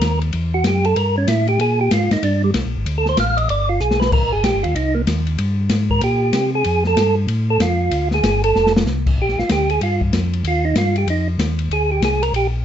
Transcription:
0.00 0.32 D#2 medium
0.00 0.19 A#4 medium
0.00 snare medium
0.00 hi-hat pedal medium
0.00 ride medium
0.21 ride soft
0.33 0.64 E2 medium
0.33 ride medium
0.54 0.65 F#4 medium
0.64 0.95 F#2 medium
0.64 0.85 G4 medium
0.64 snare medium
0.64 hi-hat pedal medium
0.64 ride medium
0.84 0.96 A4 medium
0.84 ride soft
0.96 1.27 G2 medium
0.96 1.16 A#4 medium
0.96 ride medium
1.18 1.28 C#4 medium
1.27 1.58 A2 medium
1.27 1.47 E4 medium
1.27 snare medium
1.27 hi-hat pedal medium
1.27 ride medium
1.47 1.59 G4 loud
1.47 ride soft
1.58 1.90 A#2 medium
1.58 1.79 G#4 loud
1.58 ride medium
1.81 1.91 G4 medium
1.91 2.09 G#2 medium
1.91 2.12 F4 medium
1.91 snare medium
1.91 hi-hat pedal medium
1.91 ride medium
2.11 2.17 G#2 soft
2.11 2.23 D#4 medium
2.11 snare medium
2.11 ride medium
2.22 2.53 G2 medium
2.22 2.42 D4 medium
2.22 ride medium
2.44 2.51 G3 medium
2.54 2.64 C2 medium
2.54 snare medium
2.54 hi-hat pedal medium
2.54 ride medium
2.65 2.75 A#1 medium
2.75 2.85 G#1 medium
2.86 3.16 D2 medium
2.86 ride medium
2.98 3.07 A4 medium
3.06 3.18 C5 medium
3.06 snare soft
3.17 3.48 A1 medium
3.17 3.38 F5 loud
3.17 snare medium
3.17 hi-hat pedal medium
3.17 ride medium
3.37 3.48 D#5 medium
3.37 ride medium
3.48 3.79 G1 medium
3.48 3.69 D5 medium
3.48 ride medium
3.69 3.80 F4 medium
3.80 4.11 B1 medium
3.80 4.00 G#4 medium
3.80 hi-hat pedal medium
3.91 snare medium
4.00 4.11 B4 medium
4.00 snare medium
4.12 4.22 C2 medium
4.12 4.32 A#4 medium
4.12 kick medium
4.12 crash medium
4.22 4.33 A#1 soft
4.32 4.43 G1 medium
4.32 4.44 G#4 medium
4.43 4.54 A#1 medium
4.43 4.63 G4 medium
4.43 snare medium
4.43 hi-hat pedal medium
4.43 ride medium
4.55 4.65 G1 medium
4.63 4.75 D#2 medium
4.63 4.75 F4 medium
4.63 ride soft
4.75 5.06 C2 medium
4.75 4.95 D#4 medium
4.75 ride medium
4.94 5.02 A#3 medium
5.07 5.38 D#2 medium
5.07 snare medium
5.07 hi-hat pedal medium
5.07 ride medium
5.27 ride soft
5.38 5.69 G2 medium
5.38 ride medium
5.69 6.01 G#2 medium
5.69 snare medium
5.69 hi-hat pedal medium
5.69 ride medium
5.90 6.02 A#4 medium
5.90 kick medium
6.01 6.32 A#2 medium
6.01 6.51 G4 medium
6.01 ride medium
6.33 6.64 C3 medium
6.33 snare medium
6.33 hi-hat pedal medium
6.33 ride medium
6.55 6.84 G#4 medium
6.64 6.96 F2 medium
6.64 ride medium
6.84 7.15 A4 medium
6.84 snare soft
6.96 7.27 G2 medium
6.96 snare medium
6.96 hi-hat pedal medium
6.96 ride medium
7.27 7.58 A2 medium
7.27 ride medium
7.50 7.61 A4 medium
7.59 7.90 F2 medium
7.59 8.09 F4 medium
7.59 snare medium
7.59 hi-hat pedal medium
7.59 ride medium
7.91 8.22 D2 medium
7.91 ride medium
8.11 8.42 G#4 medium
8.11 snare medium
8.22 8.53 G1 loud
8.22 snare medium
8.22 hi-hat pedal medium
8.22 ride medium
8.44 8.73 A4 loud
8.44 ride medium
8.55 8.85 F1 medium
8.55 snare medium
8.66 snare medium
8.76 snare loud
8.86 9.17 C2 medium
8.86 snare medium
8.86 hi-hat pedal medium
9.06 kick medium
9.06 crash medium
9.18 9.36 A#1 medium
9.18 9.39 G4 medium
9.29 snare soft
9.38 9.44 A#1 soft
9.38 9.50 F4 medium
9.38 snare soft
9.49 9.80 D2 medium
9.49 9.70 G4 medium
9.49 snare medium
9.49 hi-hat pedal medium
9.49 ride medium
9.69 9.81 G#4 medium
9.69 ride soft
9.81 10.12 G2 medium
9.81 10.01 F4 medium
9.81 ride medium
10.01 kick medium
10.13 10.43 F2 medium
10.13 snare medium
10.13 hi-hat pedal medium
10.13 ride medium
10.33 ride soft
10.44 10.74 D#2 medium
10.44 10.65 F4 medium
10.44 ride medium
10.65 10.76 D#4 medium
10.75 11.06 G2 medium
10.75 10.96 F4 medium
10.75 snare medium
10.75 hi-hat pedal medium
10.75 ride medium
10.96 11.08 G4 medium
10.96 ride medium
11.06 11.37 F2 medium
11.06 11.28 D#4 medium
11.06 ride medium
11.38 11.69 D#2 medium
11.38 snare medium
11.38 hi-hat pedal medium
11.38 ride medium
11.59 ride soft
11.70 12.01 D2 medium
11.70 11.91 G#4 medium
11.70 ride medium
11.92 12.02 G4 medium
12.01 12.32 C2 medium
12.01 12.22 G#4 medium
12.01 snare medium
12.01 hi-hat pedal medium
12.01 ride medium
12.23 12.34 A#4 medium
12.23 ride soft
12.33 12.64 A#1 medium
12.33 12.47 G4 medium
12.33 ride medium

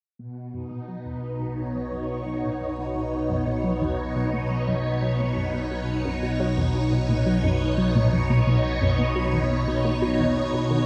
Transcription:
0.19 10.86 B1 medium
0.19 10.86 B2 medium
0.19 0.28 B2 medium
0.54 0.59 F#2 medium
0.54 10.86 D#4 medium
0.71 0.80 B2 medium
0.88 0.97 F#3 medium
0.88 10.86 B3 medium
1.06 1.14 E2 medium
1.40 1.45 B2 medium
1.48 10.86 C#5 medium
1.57 1.66 A#2 medium
1.75 1.87 F#3 medium
1.92 1.97 F#2 medium
2.26 2.35 F#3 medium
2.44 2.52 A#2 medium
2.61 2.69 F#2 medium
2.78 2.87 B2 medium
2.95 3.04 B2 medium
3.29 3.35 F#2 medium
3.47 3.56 B2 medium
3.64 3.73 F#3 medium
3.81 3.90 E2 medium
4.16 4.21 B2 medium
4.33 4.42 A#2 medium
4.50 4.63 F#3 medium
4.68 4.73 F#2 medium
5.02 5.11 F#3 medium
5.19 5.28 A#2 medium
5.37 5.45 F#2 medium
5.54 5.62 B2 medium
5.71 5.80 B2 medium
6.05 6.11 F#2 medium
6.23 6.31 B2 medium
6.40 6.49 F#3 medium
6.57 6.66 E2 medium
6.92 6.97 B2 medium
7.09 7.18 A#2 medium
7.26 7.39 F#3 medium
7.43 7.49 F#2 loud
7.78 7.87 F#3 medium
7.95 8.04 A#2 medium
8.13 8.21 F#2 medium
8.30 8.38 B2 medium
8.47 8.56 B2 medium
8.81 8.87 F#2 medium
8.99 9.07 B2 medium
9.16 9.24 F#3 medium
9.33 9.42 E2 medium
9.68 9.73 B2 medium
9.85 9.93 A#2 medium
10.02 10.15 F#3 medium
10.19 10.28 E2 medium
10.54 10.67 B2 medium
10.71 10.76 D#3 medium

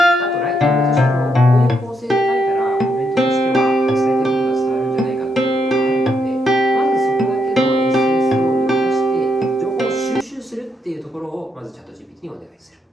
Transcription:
0.00 0.16 D3 medium
0.00 1.66 F4 medium
0.00 0.31 F5 medium
0.61 0.97 D3 medium
0.97 1.34 C3 medium
1.35 1.69 B2 medium
1.70 2.36 A2 medium
2.10 3.54 G4 medium
2.80 3.46 A3 medium
3.17 5.36 C4 medium
3.55 4.24 G4 medium
3.88 4.55 A2 medium
4.25 5.70 G4 medium
4.98 5.65 A3 medium
5.36 7.56 C4 medium
5.71 6.04 G4 medium
6.06 6.74 A2 medium
6.46 7.93 G4 medium
7.19 7.85 A3 medium
7.56 9.79 C4 medium
7.94 8.67 G4 medium
8.31 8.96 A2 medium
8.69 10.14 G4 medium
9.42 10.06 A3 medium
9.79 10.21 C4 soft
10.15 10.21 G4 soft

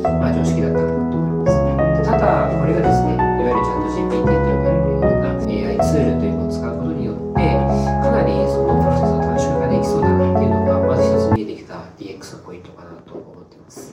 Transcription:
0.05 1.43 E2 soft
0.05 0.75 E5 medium
0.24 0.50 B3 soft
0.40 0.67 E3 soft
0.60 1.15 G#4 soft
0.75 1.45 B4 medium
0.97 1.23 B3 soft
1.14 1.40 E3 soft
1.30 1.46 G#4 soft
1.46 2.82 C#2 medium
1.46 1.80 C#5 medium
1.65 1.91 C#4 soft
1.79 2.08 E3 soft
1.79 2.14 D#5 medium
1.98 2.54 A4 soft
2.13 2.20 E5 medium
2.22 2.28 D#5 medium
2.28 2.85 E5 medium
2.34 2.61 C#4 soft
2.52 2.79 E3 soft
2.69 2.86 A4 soft
2.84 4.25 B1 medium
2.84 3.20 F#5 medium
3.04 3.32 D#4 soft
3.19 3.49 F#3 soft
3.19 3.48 A5 medium
3.39 3.96 B4 soft
3.51 4.28 B5 medium
3.51 3.57 C#6 medium
3.76 4.04 D#4 soft
3.96 4.23 F#3 soft
4.11 4.26 B4 soft
4.24 4.99 C#2 medium
4.24 4.65 B4 medium
4.48 4.78 C#4 soft
4.65 4.97 E3 soft
4.65 5.03 C#5 medium
4.84 5.03 G#4 soft
5.02 5.79 B1 soft
5.02 5.81 D#5 medium
5.23 5.54 C#4 soft
5.41 5.73 A3 soft
5.62 5.81 G#4 soft
5.79 7.34 E2 soft
5.79 7.00 E5 medium
6.01 6.33 B3 soft
6.21 6.53 G#3 soft
6.40 7.05 G#4 soft
6.80 7.13 B3 soft
6.99 7.31 G#3 soft
7.17 7.37 G#4 soft
7.35 8.67 C#2 medium
7.35 7.64 G#5 soft
7.52 7.81 C#5 soft
7.69 8.01 G#3 soft
7.69 7.98 E5 soft
7.86 8.15 G#5 medium
8.03 8.34 C#4 soft
8.03 8.31 C#5 medium
8.20 8.38 B4 soft
8.38 8.68 G#3 soft
8.38 8.65 C#5 medium
8.54 8.71 G#4 soft
8.68 9.99 E2 medium
8.68 8.97 G#5 medium
8.85 9.14 C#5 medium
9.03 9.35 G#3 soft
9.03 9.31 E5 medium
9.20 9.48 G#5 medium
9.36 9.67 C#4 soft
9.36 9.64 C#5 medium
9.55 9.72 B4 soft
9.70 10.00 G#3 soft
9.70 9.98 C#5 medium
9.85 10.03 G#4 medium
10.02 11.28 F#2 medium
10.02 10.29 A5 medium
10.19 10.45 C#5 medium
10.35 10.65 A3 medium
10.35 10.62 E5 medium
10.51 10.78 A5 medium
10.66 10.96 C#4 medium
10.66 10.93 C#5 medium
10.83 11.00 B4 medium
10.98 11.28 A3 medium
10.98 11.25 C#5 medium
11.14 11.31 A4 medium
11.31 11.36 A2 medium
11.31 11.36 A5 medium

